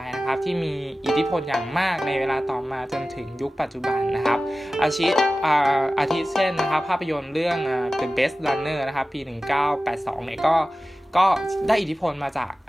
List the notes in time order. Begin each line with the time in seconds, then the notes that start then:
Already playing: F4 G4 A4
0.13 G4
1.06 G4 A4
1.54 F4
1.98 D4 G4
2.49 D#4
2.62 D4
2.76 D#4
2.89 D4 F4
3.84 G4
4.25 D4
4.73 A4
5.03 F5 G5
5.08 D5
5.12 A4 C5
5.18 G4
5.65 G4
6.11 F4
6.36 G4
6.57 F4 G4
7.51 G4
7.92 G4
7.99 F4
8.46 G4 A4
9.42 G4
10.38 F4
11.36 G4